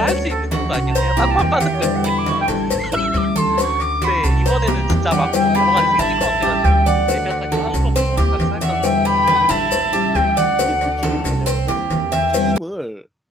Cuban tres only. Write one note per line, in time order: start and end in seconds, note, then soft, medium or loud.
0.52 0.94 F#4 medium
0.95 1.16 C5 medium
1.17 1.59 G4 medium
1.60 2.03 G4 medium
2.04 2.47 E4 medium
2.48 2.91 A4 medium
2.92 3.35 E5 medium
3.36 3.57 A4 medium
4.02 4.44 F#4 medium
4.46 4.67 C5 medium
4.67 5.10 G4 medium
5.11 5.32 G4 medium
5.55 5.76 G4 medium
5.77 5.98 B4 medium
5.99 6.41 E4 medium
6.43 6.85 G4 medium
6.86 7.08 D5 medium
7.52 7.94 A4 medium
7.96 8.17 C4 medium
8.17 8.60 G4 medium
8.61 9.04 E5 medium
9.05 9.26 G4 medium
9.27 9.48 B4 medium
9.49 9.91 E4 medium
9.93 10.35 G4 medium
10.37 10.58 D5 medium
11.03 11.45 A4 medium
11.46 11.67 C4 medium
11.68 12.11 G4 medium
12.12 12.55 E5 medium